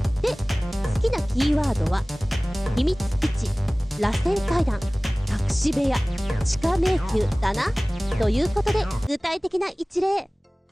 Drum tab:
RD |x-x-x-x-x-x-x-x-|x-x-x-x-x-x-x-x-|x-x-x-x-x-x-x-x-|x-x-x-x-x-x-x-x-|
HH |xxoxxxoxxxoxxxox|xxoxxxoxxxoxxxox|xxoxxxoxxxoxxxox|xxoxxxoxxxoxxxox|
CP |----x-------x---|----x-------x---|----x-------x---|----x-------x---|
SD |-------r--------|-------r--------|-------r--------|-------r--------|
BD |o---o---o-o-o---|o---o---o-o-o---|o---o---o-o-o---|o---o---o-o-o---|

RD |x-x-x-x-x-x-x-x-|
HH |xxoxxxoxxxoxxxox|
CP |----x-------x---|
SD |-------r--------|
BD |o---o---o-o-o---|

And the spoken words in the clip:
で、好きなキーワードは、秘密基地、螺旋階段、隠し部屋、地下迷宮だな。ということで、具体的な一例。